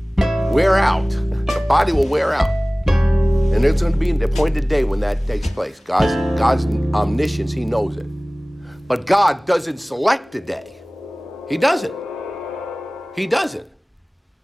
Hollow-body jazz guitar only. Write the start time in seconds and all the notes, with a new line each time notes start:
Already playing: G3 A#3 C#4 G4
0.18 G3 C#5 E5
0.24 E4
1.49 D5
2.40 E5
2.88 G3 C#4 C#5
2.92 G4
6.00 D3 F3 C4 E4 A4